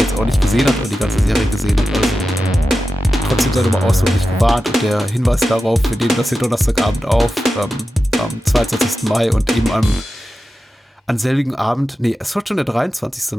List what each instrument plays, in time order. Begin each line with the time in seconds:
0.00 detuned saw bass F#1
0.17 detuned saw bass F#1, closed hi-hat
0.34 detuned saw bass F#1, kick, closed hi-hat
0.42 snare
0.51 detuned saw bass G#1, closed hi-hat
0.59 snare
0.68 snare, closed hi-hat
0.84 open hi-hat
0.93 snare
1.01 detuned saw bass A1, closed hi-hat
1.10 closed hi-hat
1.18 kick, closed hi-hat
1.27 closed hi-hat
1.35 snare, closed hi-hat
1.44 kick
1.52 detuned saw bass F#1, closed hi-hat
1.69 detuned saw bass F#1, kick, closed hi-hat
1.78 snare
1.86 detuned saw bass G#1, closed hi-hat
1.95 snare
2.03 snare, closed hi-hat
2.20 detuned saw bass F#2, closed hi-hat
2.29 snare, closed hi-hat
2.37 closed hi-hat
2.45 closed hi-hat
2.54 kick, closed hi-hat
2.62 closed hi-hat
2.71 detuned saw bass F#1, snare, closed hi-hat
2.88 detuned saw bass F#1, closed hi-hat
3.05 detuned saw bass F#1, kick, closed hi-hat
3.13 snare
3.22 detuned saw bass G#1, closed hi-hat
3.30 snare
3.39 snare, closed hi-hat
3.56 detuned saw bass F#2, open hi-hat
3.64 snare, closed hi-hat
3.73 closed hi-hat
3.81 closed hi-hat
3.90 kick, closed hi-hat
3.98 closed hi-hat
4.06 snare, closed hi-hat
4.15 kick
4.23 closed hi-hat
4.40 kick, closed hi-hat
4.49 snare
4.57 closed hi-hat
4.66 snare
4.74 snare, closed hi-hat
4.91 closed hi-hat
5.00 snare, closed hi-hat
5.08 closed hi-hat
5.17 closed hi-hat
5.25 kick, closed hi-hat
5.34 closed hi-hat
5.42 snare, closed hi-hat
5.59 closed hi-hat
5.76 kick, closed hi-hat
5.84 snare
5.93 closed hi-hat
6.01 snare
6.10 snare, closed hi-hat
6.27 open hi-hat
6.35 snare, closed hi-hat
6.44 closed hi-hat
6.52 closed hi-hat
6.61 kick, closed hi-hat
6.69 closed hi-hat
6.78 snare, closed hi-hat
6.86 kick
6.95 closed hi-hat
7.12 kick, closed hi-hat
7.20 snare
7.29 closed hi-hat
7.37 snare
7.45 snare, closed hi-hat
7.62 closed hi-hat
7.71 snare, closed hi-hat
7.79 closed hi-hat
7.88 closed hi-hat
7.96 kick, closed hi-hat
8.05 closed hi-hat
8.13 snare, closed hi-hat
8.30 closed hi-hat
8.47 kick, closed hi-hat
8.56 snare
8.64 closed hi-hat
8.73 snare
8.81 snare, closed hi-hat
8.98 open hi-hat
9.07 snare, closed hi-hat
9.15 closed hi-hat
9.23 closed hi-hat
9.32 kick, closed hi-hat
9.40 closed hi-hat
9.49 snare, closed hi-hat
9.57 kick
9.66 snare, closed hi-hat
9.83 detuned saw bass F#1, kick, crash